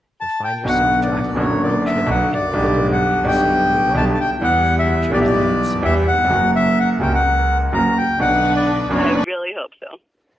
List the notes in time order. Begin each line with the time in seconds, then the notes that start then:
0.21 A5
0.44 G5
0.63 B1 B2 D3 F#3 B3 F#4
0.69 F#5
1.03 D5
1.34 F#1 F#2 D3 F#3 B3 F#4
1.39 C#5
1.63 D5
1.86 E5
2.06 B1 B2 D3 F#3 B3 F#4
2.10 F#5
2.34 D5
2.51 B1 B2 D3 G3 B3
2.56 G4
2.92 F#5
3.23 B1 B2 D3 G3 B3 G4
3.28 G5
3.94 B1 B2 D3 G3 B3 G4 A5
4.14 A5
4.20 G5
4.41 E2 E3 G3 B3 G4 F#5
4.79 E5
5.10 B1 B2 E3 G3 B3 D5
5.14 G4
5.21 E5
5.27 D5
5.82 E2 E3 G3 B3 G4 E5
6.08 F#5
6.12 D#2
6.18 E2
6.24 F2 C#3
6.30 F#1 F#2 F#3 A#3 F#4
6.56 E5
6.80 F#5
7.00 C#2 C#3 F#3 A#3 F#4 G5
7.15 F#5
7.73 F#1 F#2 C#3 F#3 A#3 F#4 A#5
7.98 G5
8.17 B1 B2 D3 F#3 B3 D4 B4 F#5
8.22 D4
8.56 D5
8.88 F#1 F#2 F#3 B3 C#4 D4 B4 C#5
8.93 D4
9.16 D5